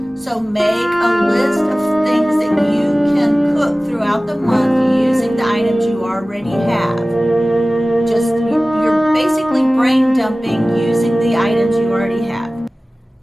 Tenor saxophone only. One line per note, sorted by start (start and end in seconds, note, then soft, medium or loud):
0.00 0.22 C4 loud
0.60 1.59 F4 medium
1.57 2.55 D#4 medium
2.57 4.18 D4 medium
4.51 5.21 C4 medium
5.19 6.18 A#3 medium
6.54 8.53 A#3 medium
8.51 9.52 D#4 loud
9.51 10.20 C4 medium
10.18 12.68 A#3 medium